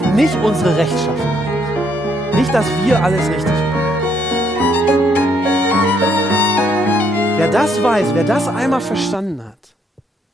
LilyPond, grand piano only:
\new Staff \with { instrumentName = "Grand piano" } { \time 2/4 \key ees \minor \tempo 4 = 106 ees,8 <bes ees'>8 ees,8 <ces' f'>8 | d,8 aes8 f'8 aes8 | ees,8 <ees' ges'>8 ees,8 <ees' aes'>8 | ees,8 bes8 bes'8 bes8 |
f,8 <des' des''>8 ges,8 <des' des''>8 | g,8 <ees' des''>8 aes,8 <ees' ces''>8 | aes,8 aes8 ces''8 aes8 | bes,8 f8 bes'8 f8 | }